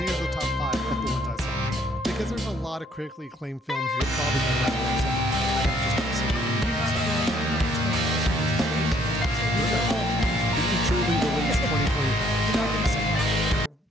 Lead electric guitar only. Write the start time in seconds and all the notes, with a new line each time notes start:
Already playing: C5
3.70 C5
4.00 D#5
4.64 G5
5.30 G5
5.65 F5
5.96 D#5
6.30 D#5
7.52 D5
9.22 F5
9.88 G5
10.20 F5
10.53 A#5
11.03 G5
11.52 F5
11.86 D#5
12.84 F5
13.15 D#5